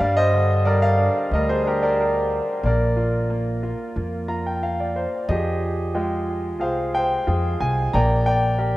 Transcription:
0.00 1.07 G2 medium
0.00 0.64 G3 medium
0.00 0.16 D5 medium
0.00 0.17 F5 medium
0.17 0.63 C5 medium
0.17 0.67 D#5 loud
0.33 1.60 D3 soft
0.65 1.30 G3 soft
0.65 0.82 A#4 medium
0.65 0.82 D5 medium
0.82 1.29 D5 medium
0.82 1.28 F5 medium
0.98 1.62 D4 medium
1.31 2.38 D2 medium
1.31 2.59 G3 soft
1.31 1.49 A#4 medium
1.31 1.48 D#5 medium
1.49 1.64 G#4 medium
1.49 1.64 C5 medium
1.63 2.60 D4 soft
1.63 1.82 A#4 medium
1.68 1.82 G4 medium
1.83 1.98 A#4 medium
1.83 1.99 D5 medium
2.00 2.61 G4 soft
2.00 2.65 A#4 medium
2.63 3.71 A#1 medium
2.63 3.29 A#3 medium
2.63 4.60 A#4 medium
2.63 4.60 D5 medium
2.97 3.62 F4 medium
3.30 3.94 A#3 soft
3.63 4.27 F4 medium
3.96 5.04 F2 medium
3.96 5.25 A#3 soft
4.28 5.26 F4 soft
4.28 4.44 A#5 medium
4.47 4.62 G5 medium
4.63 4.78 F5 medium
4.80 4.95 D5 soft
4.96 5.27 C5 medium
5.29 6.61 F2 loud
5.29 7.90 F3 medium
5.29 6.59 G4 medium
5.29 6.59 G#4 soft
5.29 6.66 D#5 medium
5.94 6.60 G#3 medium
5.94 6.58 F4 soft
5.94 6.59 G5 soft
6.59 7.15 C2 medium
6.59 7.25 F4 soft
6.59 7.25 G#4 soft
6.59 6.95 C5 medium
6.59 6.96 F5 medium
6.59 6.93 G5 soft
6.95 7.91 C5 medium
6.95 7.63 G5 medium
7.27 7.55 F2 medium
7.27 7.92 F4 medium
7.27 7.92 G#4 medium
7.60 7.88 C2 medium
7.60 7.95 G#5 medium
7.93 8.77 A#1 loud
7.93 8.77 A#3 medium
7.93 8.26 D5 medium
7.93 8.25 G5 medium
7.93 8.28 A#5 medium
8.26 8.57 D5 medium
8.26 8.77 G5 medium
8.58 8.77 G4 soft
8.58 8.77 A#4 soft
8.58 8.77 D5 soft

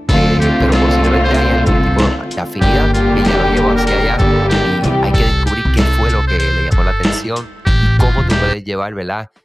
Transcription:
0.09 0.48 D2 loud
0.09 0.37 D3 medium
0.09 0.37 A3 medium
0.09 0.38 C4 medium
0.09 0.38 F4 loud
0.09 0.37 A4 loud
0.09 kick loud
0.09 closed hi-hat medium
0.09 crash loud
0.38 2.45 D3 loud
0.38 2.45 A3 loud
0.38 2.46 C4 loud
0.38 2.46 F4 loud
0.38 0.68 G4 medium
0.38 closed hi-hat medium
0.38 shaker medium
0.60 1.63 C2 medium
0.72 1.20 A4 medium
0.72 snare loud
0.72 closed hi-hat medium
1.04 shaker medium
1.24 1.35 C5 medium
1.34 1.64 C5 medium
1.34 closed hi-hat medium
1.66 2.06 C2 loud
1.66 2.14 A4 medium
1.66 kick loud
1.66 shaker medium
1.99 snare loud
1.99 closed hi-hat medium
2.31 closed hi-hat medium
2.31 shaker medium
2.60 3.12 G1 loud
2.60 2.90 D3 medium
2.60 2.91 G3 medium
2.60 2.91 A#3 medium
2.60 2.90 G4 loud
2.60 2.91 G4 loud
2.60 kick loud
2.60 closed hi-hat medium
2.93 4.11 D3 loud
2.93 4.11 G3 loud
2.93 4.11 A#3 loud
2.93 3.22 F4 medium
2.93 4.12 G4 loud
2.93 closed hi-hat medium
2.93 shaker medium
3.12 4.16 F1 medium
3.25 3.73 G4 medium
3.25 snare loud
3.25 closed hi-hat medium
3.57 shaker medium
3.75 3.86 A#4 medium
3.87 4.16 A#4 medium
3.87 closed hi-hat medium
4.18 4.59 G1 medium
4.18 4.78 D3 loud
4.18 4.78 G3 medium
4.18 4.78 A#3 medium
4.18 4.78 G4 loud
4.18 4.47 A4 medium
4.18 kick loud
4.18 shaker medium
4.49 4.78 G4 loud
4.49 snare loud
4.49 closed hi-hat medium
4.83 5.46 C2 loud
4.83 5.12 E3 medium
4.83 5.12 G3 medium
4.83 5.13 C4 medium
4.83 5.13 G4 medium
4.83 closed hi-hat medium
4.83 shaker medium
5.14 5.43 A4 loud
5.14 kick loud
5.14 closed hi-hat loud
5.46 5.74 G4 medium
5.46 closed hi-hat medium
5.46 shaker medium
5.65 6.73 C2 loud
5.77 6.25 A4 medium
5.77 snare loud
5.77 closed hi-hat medium
6.09 shaker medium
6.27 6.38 C5 medium
6.39 6.68 C5 medium
6.39 closed hi-hat medium
6.71 7.11 G1 loud
6.71 7.19 A4 medium
6.71 kick loud
6.71 shaker medium
7.03 snare loud
7.03 closed hi-hat medium
7.36 closed hi-hat medium
7.36 shaker medium
7.66 8.06 A1 loud
7.66 7.95 G4 loud
7.66 kick loud
7.66 closed hi-hat medium
7.99 8.27 F4 medium
7.99 kick loud
7.99 shaker medium
8.18 8.54 E1 loud
8.30 8.54 G4 medium
8.30 snare loud
8.30 closed hi-hat medium

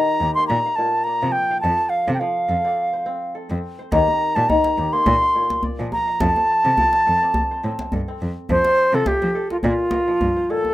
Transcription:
0.00 0.54 D#3 medium
0.00 0.45 F4 medium
0.00 0.22 G4 medium
0.00 0.79 A#4 medium
0.00 0.34 A#5 medium
0.21 0.29 D#2 medium
0.21 1.63 G4 medium
0.35 1.69 A#3 medium
0.35 1.56 C5 soft
0.35 0.47 C6 loud
0.47 0.58 A#2 medium
0.47 0.77 A#5 medium
0.66 1.50 F5 medium
0.76 1.69 A#2 medium
0.76 1.05 A5 medium
1.04 2.17 D5 medium
1.04 1.33 A#5 medium
1.22 1.30 C3 medium
1.22 1.62 F3 medium
1.32 1.60 G5 medium
1.51 2.51 F5 medium
1.61 1.72 F2 medium
1.61 2.19 F3 medium
1.61 2.07 A4 medium
1.61 1.91 A5 medium
1.79 2.93 C5 medium
1.89 2.13 F5 medium
2.07 2.16 C3 medium
2.07 2.49 A4 medium
2.14 2.21 G5 medium
2.20 3.97 F3 medium
2.20 3.34 F5 medium
2.49 2.57 F2 medium
2.49 3.34 A4 medium
2.64 3.05 C4 medium
2.64 3.75 D5 medium
2.93 3.79 C5 medium
3.06 3.50 C4 medium
3.35 4.14 A4 medium
3.50 3.58 F2 medium
3.50 5.31 C4 medium
3.79 4.93 C5 medium
3.92 4.00 D#2 medium
3.92 4.48 D#3 medium
3.92 4.37 G4 medium
3.92 4.37 A#5 medium
3.92 djembe slap medium
3.92 djembe bass medium
4.08 5.35 A#4 medium
4.08 djembe tone medium
4.35 4.44 A#2 medium
4.35 4.78 G4 medium
4.35 4.50 A5 loud
4.49 5.11 D#3 medium
4.49 4.94 A#5 medium
4.49 djembe tone medium
4.49 djembe bass medium
4.64 djembe slap medium
4.78 4.86 D#2 medium
4.78 6.20 G4 medium
4.78 djembe slap soft
4.93 6.27 A#3 medium
4.93 6.12 C5 medium
4.93 5.63 C6 medium
5.06 5.15 A#2 loud
5.06 djembe tone medium
5.06 djembe bass medium
5.22 6.07 F5 medium
5.36 6.26 A#2 medium
5.50 djembe slap medium
5.50 djembe tone medium
5.63 6.74 D5 medium
5.63 djembe bass medium
5.79 5.87 A#2 medium
5.79 6.20 F3 medium
5.92 6.22 A#5 medium
5.92 djembe tone medium
6.07 7.07 F5 medium
6.20 6.29 F2 medium
6.20 6.76 F3 medium
6.20 6.64 A4 medium
6.20 7.92 A5 loud
6.20 djembe slap medium
6.20 djembe bass medium
6.36 7.51 C5 medium
6.36 djembe tone medium
6.65 6.73 C3 medium
6.65 7.07 A4 medium
6.78 8.49 F3 medium
6.78 djembe tone medium
6.78 djembe bass medium
6.93 djembe slap medium
7.07 7.16 F2 medium
7.07 7.92 A4 medium
7.22 7.63 C4 medium
7.22 8.33 D5 medium
7.22 djembe slap soft
7.34 djembe tone medium
7.34 djembe bass medium
7.51 8.70 C5 medium
7.63 7.72 A2 medium
7.63 8.08 C4 medium
7.63 djembe slap soft
7.79 djembe slap medium
7.79 djembe tone medium
7.92 8.01 G2 medium
7.92 9.07 A4 medium
7.92 djembe bass medium
8.08 9.88 C4 medium
8.08 djembe slap soft
8.21 8.29 F2 medium
8.21 djembe slap soft
8.49 8.58 F2 medium
8.49 9.69 F3 medium
8.49 8.96 C5 loud
8.49 djembe bass medium
8.65 9.76 D5 medium
8.65 djembe slap medium
8.93 9.01 C3 medium
8.93 10.45 F4 medium
8.93 9.09 A4 loud
9.06 9.51 G4 medium
9.06 9.34 A4 medium
9.06 djembe slap medium
9.06 djembe bass medium
9.22 9.30 F3 medium
9.22 10.36 C5 medium
9.22 djembe tone medium
9.35 9.70 A4 medium
9.50 9.57 F4 medium
9.50 9.92 A#4 medium
9.50 djembe slap soft
9.63 10.49 A#2 medium
9.63 9.72 A#2 loud
9.63 10.52 F4 medium
9.63 10.64 F5 medium
9.63 djembe bass medium
9.91 10.74 A#4 medium
9.91 djembe slap medium
9.91 djembe tone medium
10.08 10.74 F3 medium
10.21 10.29 G2 medium
10.21 djembe bass medium
10.37 10.74 C5 medium
10.50 10.74 A#2 medium
10.50 10.74 A4 loud
10.65 djembe tone medium

